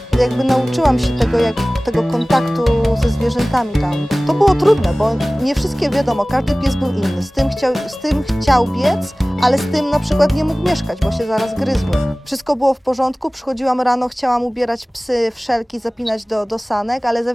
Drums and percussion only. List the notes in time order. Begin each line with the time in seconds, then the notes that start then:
0.13 kick, snare, ride
0.31 snare, ride
0.49 snare, ride
0.67 snare, ride
0.85 kick, ride
1.03 kick, snare, ride
1.22 kick, ride
1.39 snare, ride
1.57 snare, ride
1.75 kick, ride
1.94 ride
2.12 snare, ride
2.30 snare, ride
2.47 ride
2.66 kick, ride
2.85 kick, ride
3.02 kick, ride
3.21 snare, ride
3.39 snare, ride
3.57 snare, ride
3.75 kick, ride
3.93 ride
4.11 snare, ride
4.30 ride
4.47 kick, ride
4.65 snare
4.77 floor tom
4.84 kick, crash
5.03 snare, closed hi-hat
5.20 snare, closed hi-hat
5.39 snare, closed hi-hat
5.56 kick, snare, closed hi-hat
5.74 snare, closed hi-hat
5.92 snare, closed hi-hat
6.11 closed hi-hat
6.29 closed hi-hat
6.48 kick, closed hi-hat
6.66 kick, closed hi-hat
6.85 closed hi-hat
7.03 snare, closed hi-hat
7.20 closed hi-hat
7.39 kick, snare, closed hi-hat
7.56 closed hi-hat
7.75 snare, closed hi-hat
7.93 closed hi-hat
8.11 kick, closed hi-hat
8.29 kick, snare, closed hi-hat
8.47 kick, closed hi-hat
8.66 closed hi-hat
8.84 snare, closed hi-hat
9.02 snare, closed hi-hat
9.20 kick, closed hi-hat
9.39 closed hi-hat
9.58 snare, closed hi-hat
9.76 closed hi-hat
9.94 snare, closed hi-hat
10.12 kick, closed hi-hat
10.30 kick, closed hi-hat
10.48 snare, closed hi-hat
10.66 snare, closed hi-hat
10.84 closed hi-hat
11.01 kick, closed hi-hat
11.20 snare, closed hi-hat
11.38 snare, closed hi-hat
11.56 closed hi-hat
11.75 kick, snare
11.87 mid tom
11.93 kick, crash